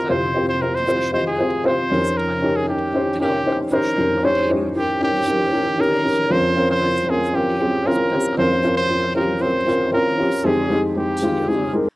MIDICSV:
0, 0, Header, 1, 3, 480
1, 0, Start_track
1, 0, Tempo, 517688
1, 90, Time_signature, 4, 2, 24, 8
1, 11023, End_track
2, 0, Start_track
2, 0, Title_t, "Trumpet"
2, 0, Program_c, 0, 56
2, 95, Note_on_c, 0, 72, 78
2, 428, Note_off_c, 0, 72, 0
2, 453, Note_on_c, 0, 72, 84
2, 573, Note_on_c, 0, 70, 76
2, 587, Note_off_c, 0, 72, 0
2, 694, Note_on_c, 0, 72, 88
2, 708, Note_off_c, 0, 70, 0
2, 1049, Note_off_c, 0, 72, 0
2, 1054, Note_on_c, 0, 72, 88
2, 1164, Note_off_c, 0, 72, 0
2, 1178, Note_on_c, 0, 68, 72
2, 1539, Note_on_c, 0, 72, 89
2, 1553, Note_off_c, 0, 68, 0
2, 2014, Note_on_c, 0, 70, 74
2, 2028, Note_off_c, 0, 72, 0
2, 2373, Note_on_c, 0, 68, 72
2, 2387, Note_off_c, 0, 70, 0
2, 2486, Note_off_c, 0, 68, 0
2, 2491, Note_on_c, 0, 67, 65
2, 2938, Note_off_c, 0, 67, 0
2, 2978, Note_on_c, 0, 67, 72
2, 3320, Note_off_c, 0, 67, 0
2, 3453, Note_on_c, 0, 70, 79
2, 3933, Note_on_c, 0, 72, 71
2, 3947, Note_off_c, 0, 70, 0
2, 4172, Note_off_c, 0, 72, 0
2, 4425, Note_on_c, 0, 67, 72
2, 4642, Note_off_c, 0, 67, 0
2, 4663, Note_on_c, 0, 67, 83
2, 5380, Note_on_c, 0, 70, 91
2, 5394, Note_off_c, 0, 67, 0
2, 5855, Note_on_c, 0, 72, 93
2, 5869, Note_off_c, 0, 70, 0
2, 6213, Note_off_c, 0, 72, 0
2, 6219, Note_on_c, 0, 72, 92
2, 6582, Note_on_c, 0, 68, 77
2, 6596, Note_off_c, 0, 72, 0
2, 6816, Note_on_c, 0, 67, 80
2, 6830, Note_off_c, 0, 68, 0
2, 7296, Note_on_c, 0, 70, 85
2, 7310, Note_off_c, 0, 67, 0
2, 7764, Note_off_c, 0, 70, 0
2, 7770, Note_on_c, 0, 72, 85
2, 8105, Note_off_c, 0, 72, 0
2, 8130, Note_on_c, 0, 72, 97
2, 8465, Note_off_c, 0, 72, 0
2, 8490, Note_on_c, 0, 70, 76
2, 8730, Note_on_c, 0, 72, 84
2, 8744, Note_off_c, 0, 70, 0
2, 9201, Note_off_c, 0, 72, 0
2, 9207, Note_on_c, 0, 70, 83
2, 9690, Note_on_c, 0, 68, 72
2, 9704, Note_off_c, 0, 70, 0
2, 10028, Note_off_c, 0, 68, 0
2, 10170, Note_on_c, 0, 67, 63
2, 10648, Note_on_c, 0, 68, 64
2, 10662, Note_off_c, 0, 67, 0
2, 10888, Note_off_c, 0, 68, 0
2, 11023, End_track
3, 0, Start_track
3, 0, Title_t, "Upright piano"
3, 0, Program_c, 1, 0
3, 0, Control_c, 1, 64, 127
3, 0, Note_on_c, 1, 41, 51
3, 0, Note_on_c, 1, 48, 51
3, 0, Note_on_c, 1, 60, 56
3, 0, Note_on_c, 1, 65, 56
3, 0, Note_on_c, 1, 67, 56
3, 0, Note_on_c, 1, 70, 62
3, 0, Note_on_c, 1, 72, 65
3, 0, Note_on_c, 1, 75, 80
3, 82, Note_off_c, 1, 60, 0
3, 82, Note_on_c, 1, 60, 81
3, 88, Note_off_c, 1, 65, 0
3, 88, Note_on_c, 1, 65, 73
3, 91, Note_off_c, 1, 41, 0
3, 91, Note_on_c, 1, 41, 55
3, 92, Note_off_c, 1, 48, 0
3, 92, Note_on_c, 1, 48, 49
3, 93, Note_off_c, 1, 67, 0
3, 93, Note_on_c, 1, 67, 70
3, 102, Note_off_c, 1, 72, 0
3, 102, Note_on_c, 1, 72, 89
3, 255, Note_off_c, 1, 60, 0
3, 258, Note_off_c, 1, 65, 0
3, 260, Note_off_c, 1, 67, 0
3, 265, Note_off_c, 1, 72, 0
3, 320, Note_on_c, 1, 60, 69
3, 325, Note_on_c, 1, 65, 65
3, 335, Note_on_c, 1, 67, 72
3, 340, Note_on_c, 1, 72, 75
3, 494, Note_off_c, 1, 60, 0
3, 497, Note_off_c, 1, 65, 0
3, 501, Note_off_c, 1, 67, 0
3, 504, Note_off_c, 1, 72, 0
3, 563, Note_on_c, 1, 60, 53
3, 569, Note_on_c, 1, 65, 44
3, 577, Note_on_c, 1, 67, 46
3, 584, Note_on_c, 1, 72, 58
3, 736, Note_off_c, 1, 60, 0
3, 739, Note_off_c, 1, 65, 0
3, 743, Note_off_c, 1, 67, 0
3, 746, Note_off_c, 1, 72, 0
3, 803, Note_on_c, 1, 60, 63
3, 810, Note_on_c, 1, 65, 60
3, 816, Note_on_c, 1, 67, 56
3, 822, Note_on_c, 1, 72, 76
3, 976, Note_off_c, 1, 60, 0
3, 979, Note_off_c, 1, 65, 0
3, 982, Note_off_c, 1, 67, 0
3, 985, Note_off_c, 1, 72, 0
3, 1037, Note_on_c, 1, 60, 58
3, 1043, Note_on_c, 1, 65, 54
3, 1050, Note_on_c, 1, 67, 57
3, 1055, Note_off_c, 1, 75, 0
3, 1055, Note_on_c, 1, 75, 66
3, 1213, Note_off_c, 1, 60, 0
3, 1216, Note_off_c, 1, 65, 0
3, 1219, Note_off_c, 1, 67, 0
3, 1222, Note_off_c, 1, 75, 0
3, 1285, Note_on_c, 1, 60, 60
3, 1292, Note_on_c, 1, 65, 54
3, 1298, Note_on_c, 1, 67, 54
3, 1303, Note_on_c, 1, 72, 68
3, 1457, Note_off_c, 1, 60, 0
3, 1461, Note_off_c, 1, 65, 0
3, 1464, Note_off_c, 1, 67, 0
3, 1466, Note_off_c, 1, 72, 0
3, 1522, Note_on_c, 1, 60, 80
3, 1528, Note_on_c, 1, 65, 74
3, 1535, Note_on_c, 1, 67, 63
3, 1541, Note_on_c, 1, 72, 88
3, 1695, Note_off_c, 1, 60, 0
3, 1699, Note_off_c, 1, 65, 0
3, 1702, Note_off_c, 1, 67, 0
3, 1705, Note_off_c, 1, 72, 0
3, 1734, Note_off_c, 1, 41, 0
3, 1735, Note_off_c, 1, 48, 0
3, 1764, Note_on_c, 1, 61, 67
3, 1772, Note_on_c, 1, 63, 58
3, 1773, Note_on_c, 1, 41, 54
3, 1775, Note_on_c, 1, 53, 58
3, 1778, Note_on_c, 1, 67, 59
3, 1783, Note_off_c, 1, 70, 0
3, 1783, Control_c, 1, 64, 0
3, 1783, Note_on_c, 1, 70, 75
3, 1944, Control_c, 1, 64, 127
3, 2152, Note_off_c, 1, 61, 0
3, 2156, Note_off_c, 1, 63, 0
3, 2159, Note_off_c, 1, 67, 0
3, 2161, Note_off_c, 1, 70, 0
3, 2245, Note_on_c, 1, 61, 78
3, 2253, Note_on_c, 1, 63, 70
3, 2258, Note_on_c, 1, 67, 68
3, 2265, Note_on_c, 1, 70, 83
3, 2417, Note_off_c, 1, 61, 0
3, 2421, Note_off_c, 1, 63, 0
3, 2423, Note_off_c, 1, 67, 0
3, 2427, Note_off_c, 1, 70, 0
3, 2486, Note_on_c, 1, 61, 53
3, 2491, Note_on_c, 1, 63, 50
3, 2497, Note_on_c, 1, 67, 49
3, 2504, Note_on_c, 1, 70, 52
3, 2658, Note_off_c, 1, 61, 0
3, 2660, Note_off_c, 1, 63, 0
3, 2663, Note_off_c, 1, 67, 0
3, 2667, Note_off_c, 1, 70, 0
3, 2724, Note_on_c, 1, 61, 65
3, 2728, Note_on_c, 1, 63, 57
3, 2735, Note_on_c, 1, 67, 65
3, 2741, Note_on_c, 1, 72, 73
3, 2897, Note_off_c, 1, 61, 0
3, 2899, Note_off_c, 1, 63, 0
3, 2902, Note_off_c, 1, 67, 0
3, 2905, Note_off_c, 1, 72, 0
3, 2964, Note_on_c, 1, 61, 68
3, 2968, Note_on_c, 1, 63, 53
3, 2975, Note_on_c, 1, 67, 61
3, 2979, Note_on_c, 1, 70, 69
3, 3136, Note_off_c, 1, 61, 0
3, 3138, Note_off_c, 1, 63, 0
3, 3142, Note_off_c, 1, 67, 0
3, 3144, Note_off_c, 1, 70, 0
3, 3203, Note_on_c, 1, 61, 59
3, 3209, Note_on_c, 1, 63, 57
3, 3216, Note_on_c, 1, 67, 57
3, 3220, Note_on_c, 1, 72, 70
3, 3376, Note_off_c, 1, 61, 0
3, 3379, Note_off_c, 1, 63, 0
3, 3382, Note_off_c, 1, 67, 0
3, 3385, Note_off_c, 1, 72, 0
3, 3443, Note_on_c, 1, 61, 73
3, 3448, Note_on_c, 1, 63, 67
3, 3454, Note_on_c, 1, 67, 74
3, 3460, Note_on_c, 1, 72, 86
3, 3616, Note_off_c, 1, 61, 0
3, 3618, Note_off_c, 1, 63, 0
3, 3622, Note_off_c, 1, 67, 0
3, 3625, Note_off_c, 1, 72, 0
3, 3655, Note_off_c, 1, 41, 0
3, 3656, Note_off_c, 1, 53, 0
3, 3682, Note_on_c, 1, 61, 60
3, 3689, Note_on_c, 1, 63, 56
3, 3690, Note_on_c, 1, 41, 49
3, 3691, Note_on_c, 1, 53, 51
3, 3694, Note_on_c, 1, 67, 52
3, 3699, Note_on_c, 1, 70, 68
3, 3856, Note_off_c, 1, 61, 0
3, 3859, Note_off_c, 1, 63, 0
3, 3862, Note_off_c, 1, 67, 0
3, 3864, Note_off_c, 1, 70, 0
3, 3921, Note_on_c, 1, 61, 76
3, 3928, Note_on_c, 1, 63, 69
3, 3935, Note_on_c, 1, 67, 70
3, 3938, Note_on_c, 1, 73, 93
3, 4095, Note_off_c, 1, 61, 0
3, 4099, Note_off_c, 1, 63, 0
3, 4102, Note_off_c, 1, 67, 0
3, 4104, Note_off_c, 1, 73, 0
3, 4163, Note_on_c, 1, 61, 69
3, 4171, Note_on_c, 1, 63, 67
3, 4174, Note_on_c, 1, 67, 68
3, 4183, Note_on_c, 1, 72, 76
3, 4336, Note_off_c, 1, 61, 0
3, 4340, Note_off_c, 1, 63, 0
3, 4342, Note_off_c, 1, 67, 0
3, 4346, Note_off_c, 1, 72, 0
3, 4401, Note_on_c, 1, 61, 51
3, 4407, Note_on_c, 1, 63, 46
3, 4413, Note_on_c, 1, 67, 48
3, 4420, Note_on_c, 1, 70, 57
3, 4575, Note_off_c, 1, 61, 0
3, 4578, Note_off_c, 1, 63, 0
3, 4581, Note_off_c, 1, 67, 0
3, 4585, Note_off_c, 1, 70, 0
3, 4638, Note_on_c, 1, 61, 64
3, 4646, Note_on_c, 1, 63, 59
3, 4651, Note_on_c, 1, 67, 61
3, 4656, Note_on_c, 1, 70, 68
3, 4814, Note_off_c, 1, 61, 0
3, 4818, Note_off_c, 1, 63, 0
3, 4820, Note_off_c, 1, 67, 0
3, 4823, Note_off_c, 1, 70, 0
3, 4883, Note_on_c, 1, 61, 59
3, 4890, Note_on_c, 1, 63, 53
3, 4894, Note_on_c, 1, 67, 55
3, 4899, Note_on_c, 1, 70, 68
3, 5056, Note_off_c, 1, 61, 0
3, 5060, Note_off_c, 1, 63, 0
3, 5062, Note_off_c, 1, 67, 0
3, 5064, Note_off_c, 1, 70, 0
3, 5119, Note_on_c, 1, 61, 60
3, 5124, Note_on_c, 1, 63, 54
3, 5131, Note_on_c, 1, 67, 57
3, 5138, Note_on_c, 1, 70, 65
3, 5294, Note_off_c, 1, 61, 0
3, 5297, Note_off_c, 1, 63, 0
3, 5300, Note_off_c, 1, 67, 0
3, 5304, Note_off_c, 1, 70, 0
3, 5358, Note_on_c, 1, 61, 70
3, 5366, Note_on_c, 1, 63, 66
3, 5371, Note_on_c, 1, 67, 73
3, 5377, Note_on_c, 1, 70, 82
3, 5534, Note_off_c, 1, 61, 0
3, 5538, Note_off_c, 1, 63, 0
3, 5540, Note_off_c, 1, 67, 0
3, 5543, Note_off_c, 1, 70, 0
3, 5573, Note_off_c, 1, 41, 0
3, 5574, Note_off_c, 1, 53, 0
3, 5595, Note_on_c, 1, 61, 57
3, 5602, Note_on_c, 1, 63, 56
3, 5609, Note_on_c, 1, 67, 56
3, 5614, Note_on_c, 1, 70, 69
3, 5772, Note_off_c, 1, 61, 0
3, 5776, Note_off_c, 1, 63, 0
3, 5779, Note_off_c, 1, 67, 0
3, 5781, Note_off_c, 1, 70, 0
3, 5837, Note_on_c, 1, 60, 72
3, 5842, Note_on_c, 1, 61, 68
3, 5844, Note_on_c, 1, 53, 52
3, 5847, Note_on_c, 1, 41, 53
3, 5848, Note_on_c, 1, 65, 64
3, 5855, Note_on_c, 1, 70, 88
3, 5864, Control_c, 1, 64, 0
3, 6013, Note_off_c, 1, 60, 0
3, 6013, Control_c, 1, 64, 127
3, 6015, Note_off_c, 1, 61, 0
3, 6018, Note_off_c, 1, 65, 0
3, 6022, Note_off_c, 1, 70, 0
3, 6076, Note_on_c, 1, 60, 69
3, 6082, Note_on_c, 1, 61, 66
3, 6088, Note_on_c, 1, 65, 69
3, 6096, Note_on_c, 1, 70, 81
3, 6253, Note_off_c, 1, 60, 0
3, 6256, Note_off_c, 1, 61, 0
3, 6259, Note_off_c, 1, 65, 0
3, 6262, Note_off_c, 1, 70, 0
3, 6318, Note_on_c, 1, 60, 51
3, 6325, Note_on_c, 1, 61, 49
3, 6330, Note_on_c, 1, 65, 47
3, 6335, Note_on_c, 1, 70, 56
3, 6494, Note_off_c, 1, 60, 0
3, 6497, Note_off_c, 1, 61, 0
3, 6499, Note_off_c, 1, 65, 0
3, 6502, Note_off_c, 1, 70, 0
3, 6556, Note_on_c, 1, 60, 66
3, 6563, Note_on_c, 1, 61, 59
3, 6570, Note_on_c, 1, 65, 57
3, 6578, Note_on_c, 1, 70, 68
3, 6732, Note_off_c, 1, 60, 0
3, 6736, Note_off_c, 1, 61, 0
3, 6740, Note_off_c, 1, 65, 0
3, 6743, Note_off_c, 1, 70, 0
3, 6803, Note_on_c, 1, 60, 66
3, 6809, Note_on_c, 1, 61, 55
3, 6816, Note_on_c, 1, 65, 58
3, 6822, Note_on_c, 1, 70, 69
3, 6976, Note_off_c, 1, 60, 0
3, 6979, Note_off_c, 1, 61, 0
3, 6982, Note_off_c, 1, 65, 0
3, 6986, Note_off_c, 1, 70, 0
3, 7045, Note_on_c, 1, 60, 56
3, 7051, Note_on_c, 1, 61, 52
3, 7055, Note_on_c, 1, 65, 53
3, 7062, Note_on_c, 1, 68, 65
3, 7217, Note_off_c, 1, 60, 0
3, 7220, Note_off_c, 1, 61, 0
3, 7222, Note_off_c, 1, 65, 0
3, 7225, Note_off_c, 1, 68, 0
3, 7284, Note_on_c, 1, 60, 76
3, 7290, Note_on_c, 1, 61, 68
3, 7295, Note_on_c, 1, 65, 75
3, 7302, Note_on_c, 1, 70, 80
3, 7456, Note_off_c, 1, 60, 0
3, 7459, Note_off_c, 1, 61, 0
3, 7462, Note_off_c, 1, 65, 0
3, 7465, Note_off_c, 1, 70, 0
3, 7524, Note_on_c, 1, 60, 63
3, 7532, Note_on_c, 1, 61, 59
3, 7538, Note_on_c, 1, 65, 54
3, 7546, Note_on_c, 1, 67, 65
3, 7696, Note_off_c, 1, 60, 0
3, 7700, Note_off_c, 1, 61, 0
3, 7703, Note_off_c, 1, 65, 0
3, 7707, Note_off_c, 1, 67, 0
3, 7730, Note_off_c, 1, 53, 0
3, 7731, Note_off_c, 1, 41, 0
3, 7763, Note_on_c, 1, 60, 80
3, 7768, Note_on_c, 1, 61, 72
3, 7771, Note_on_c, 1, 41, 51
3, 7773, Note_on_c, 1, 53, 50
3, 7773, Note_on_c, 1, 65, 69
3, 7780, Note_on_c, 1, 70, 89
3, 7936, Note_off_c, 1, 60, 0
3, 7938, Note_off_c, 1, 61, 0
3, 7941, Note_off_c, 1, 65, 0
3, 7944, Note_off_c, 1, 70, 0
3, 8002, Note_on_c, 1, 60, 67
3, 8007, Note_on_c, 1, 61, 69
3, 8014, Note_on_c, 1, 65, 66
3, 8017, Note_on_c, 1, 70, 78
3, 8175, Note_off_c, 1, 60, 0
3, 8178, Note_off_c, 1, 61, 0
3, 8181, Note_off_c, 1, 65, 0
3, 8183, Note_off_c, 1, 70, 0
3, 8243, Note_on_c, 1, 60, 57
3, 8247, Note_on_c, 1, 61, 50
3, 8254, Note_on_c, 1, 65, 50
3, 8261, Note_on_c, 1, 70, 52
3, 8416, Note_off_c, 1, 60, 0
3, 8418, Note_off_c, 1, 61, 0
3, 8421, Note_off_c, 1, 65, 0
3, 8424, Note_off_c, 1, 70, 0
3, 8483, Note_on_c, 1, 60, 67
3, 8488, Note_on_c, 1, 61, 56
3, 8495, Note_on_c, 1, 65, 61
3, 8501, Note_on_c, 1, 67, 72
3, 8655, Note_off_c, 1, 60, 0
3, 8658, Note_off_c, 1, 61, 0
3, 8662, Note_off_c, 1, 65, 0
3, 8664, Note_off_c, 1, 67, 0
3, 8718, Note_on_c, 1, 60, 64
3, 8723, Note_on_c, 1, 61, 54
3, 8730, Note_on_c, 1, 65, 55
3, 8737, Note_on_c, 1, 70, 67
3, 8893, Note_off_c, 1, 60, 0
3, 8895, Note_off_c, 1, 61, 0
3, 8899, Note_off_c, 1, 65, 0
3, 8902, Note_off_c, 1, 70, 0
3, 8959, Note_on_c, 1, 60, 66
3, 8965, Note_on_c, 1, 61, 54
3, 8971, Note_on_c, 1, 65, 61
3, 8978, Note_on_c, 1, 70, 71
3, 9133, Note_off_c, 1, 60, 0
3, 9136, Note_off_c, 1, 61, 0
3, 9139, Note_off_c, 1, 65, 0
3, 9143, Note_off_c, 1, 70, 0
3, 9196, Note_on_c, 1, 60, 82
3, 9204, Note_on_c, 1, 61, 70
3, 9206, Note_on_c, 1, 65, 67
3, 9215, Note_on_c, 1, 70, 83
3, 9372, Note_off_c, 1, 60, 0
3, 9375, Note_off_c, 1, 61, 0
3, 9377, Note_off_c, 1, 65, 0
3, 9381, Note_off_c, 1, 70, 0
3, 9439, Note_on_c, 1, 60, 62
3, 9444, Note_on_c, 1, 61, 57
3, 9449, Note_on_c, 1, 65, 58
3, 9455, Note_on_c, 1, 67, 66
3, 9613, Note_off_c, 1, 60, 0
3, 9615, Note_off_c, 1, 61, 0
3, 9618, Note_off_c, 1, 65, 0
3, 9621, Note_off_c, 1, 67, 0
3, 9652, Note_off_c, 1, 41, 0
3, 9653, Note_off_c, 1, 53, 0
3, 9679, Note_on_c, 1, 56, 78
3, 9683, Note_on_c, 1, 60, 72
3, 9687, Note_on_c, 1, 41, 53
3, 9688, Note_on_c, 1, 53, 54
3, 9689, Note_on_c, 1, 63, 71
3, 9697, Note_on_c, 1, 67, 92
3, 9699, Control_c, 1, 64, 0
3, 9853, Note_off_c, 1, 56, 0
3, 9855, Note_off_c, 1, 60, 0
3, 9858, Note_off_c, 1, 63, 0
3, 9862, Note_off_c, 1, 67, 0
3, 9884, Control_c, 1, 64, 127
3, 9918, Note_on_c, 1, 56, 76
3, 9925, Note_on_c, 1, 60, 63
3, 9930, Note_on_c, 1, 63, 68
3, 9936, Note_on_c, 1, 67, 86
3, 10092, Note_off_c, 1, 56, 0
3, 10096, Note_off_c, 1, 60, 0
3, 10098, Note_off_c, 1, 63, 0
3, 10101, Note_off_c, 1, 67, 0
3, 10160, Note_on_c, 1, 56, 56
3, 10166, Note_on_c, 1, 60, 51
3, 10172, Note_on_c, 1, 63, 50
3, 10178, Note_on_c, 1, 67, 59
3, 10333, Note_off_c, 1, 56, 0
3, 10336, Note_off_c, 1, 60, 0
3, 10339, Note_off_c, 1, 63, 0
3, 10342, Note_off_c, 1, 67, 0
3, 10402, Note_on_c, 1, 56, 61
3, 10409, Note_on_c, 1, 60, 59
3, 10414, Note_on_c, 1, 63, 59
3, 10418, Note_on_c, 1, 65, 72
3, 10574, Note_off_c, 1, 56, 0
3, 10577, Note_off_c, 1, 60, 0
3, 10580, Note_off_c, 1, 63, 0
3, 10582, Note_off_c, 1, 65, 0
3, 10643, Note_on_c, 1, 56, 63
3, 10648, Note_on_c, 1, 60, 52
3, 10654, Note_on_c, 1, 63, 60
3, 10662, Note_on_c, 1, 67, 74
3, 10814, Note_off_c, 1, 56, 0
3, 10817, Note_off_c, 1, 60, 0
3, 10820, Note_off_c, 1, 63, 0
3, 10824, Note_off_c, 1, 67, 0
3, 10877, Note_on_c, 1, 56, 68
3, 10883, Note_on_c, 1, 60, 58
3, 10889, Note_on_c, 1, 63, 55
3, 10898, Note_on_c, 1, 70, 74
3, 11023, Note_off_c, 1, 41, 0
3, 11023, Note_off_c, 1, 53, 0
3, 11023, Note_off_c, 1, 56, 0
3, 11023, Note_off_c, 1, 60, 0
3, 11023, Note_off_c, 1, 63, 0
3, 11023, Note_off_c, 1, 70, 0
3, 11023, End_track
0, 0, End_of_file